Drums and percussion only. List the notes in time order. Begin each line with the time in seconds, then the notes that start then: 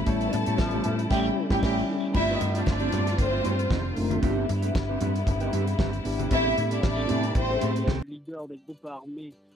0.06 kick, closed hi-hat, muted conga
0.21 closed hi-hat
0.33 closed hi-hat, muted conga
0.46 closed hi-hat
0.58 kick, snare, high conga
0.71 closed hi-hat
0.84 closed hi-hat, low conga
0.99 closed hi-hat
1.10 kick, snare, crash
1.50 kick, snare
1.63 kick, snare, crash
2.14 kick, crash, muted conga
2.41 closed hi-hat, muted conga
2.55 closed hi-hat
2.66 kick, snare, high conga
2.80 closed hi-hat
2.92 closed hi-hat, low conga
3.07 snare, closed hi-hat
3.18 kick, closed hi-hat, muted conga
3.45 closed hi-hat, muted conga
3.59 closed hi-hat
3.71 kick, snare, high conga
3.96 open hi-hat
4.10 closed hi-hat, high conga
4.23 kick, closed hi-hat, muted conga
4.49 closed hi-hat, muted conga
4.63 closed hi-hat
4.75 kick, snare, high conga
5.01 closed hi-hat, low conga
5.16 closed hi-hat
5.27 kick, closed hi-hat, muted conga, low conga
5.40 closed hi-hat
5.53 closed hi-hat, muted conga
5.67 closed hi-hat
5.79 kick, snare, high conga
5.93 closed hi-hat
6.05 open hi-hat
6.20 closed hi-hat, high conga
6.31 kick, closed hi-hat, muted conga
6.58 closed hi-hat, muted conga
6.71 closed hi-hat
6.83 kick, snare, high conga
7.09 closed hi-hat, low conga
7.24 closed hi-hat
7.35 kick, closed hi-hat, muted conga
7.61 closed hi-hat
7.76 closed hi-hat
7.88 kick, snare, high conga